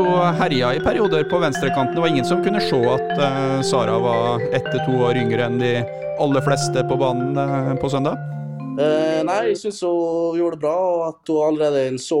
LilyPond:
\new Staff \with { instrumentName = "Marimba" } { \time 6/8 \key d \dorian \tempo 4. = 76 << { r16 fis''8 r2 r16 | r16 f''8 r2 r16 | r16 g''8 r2 r16 | r16 g''8 r2 r16 |
r16 f''8 r2 r16 | r2 c''8. r16 | } \\ { e8 fis'16 fis''16 fis'16 fis''16 fis'16 fis''16 g'16 fis'16 g'16 fis''16 | f8 f'16 f''16 f'16 f''16 f'16 f''16 a'16 g'16 a'16 f''16 | f8 g'16 g''16 g'16 g''16 g'16 g''16 b'16 a'16 b'16 g''16 | ees8 g'16 g''16 g'16 g''16 g'16 g''16 d''16 c''16 d''16 g''16 |
d8 f'16 f''16 f'16 f''16 f'16 f''16 c''16 b'16 c''16 f''16 | d8 a8 c'8 f'8. r16 f'8 | } >> }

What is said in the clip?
Hun herja i perioder på venstrekanten. Det var ingen som kunne se at uh, Sara var ett til to år yngre enn de aller fleste på banen uh, på søndag. Eh, nei, jeg syns hun gjorde det bra, og at hun allerede i en så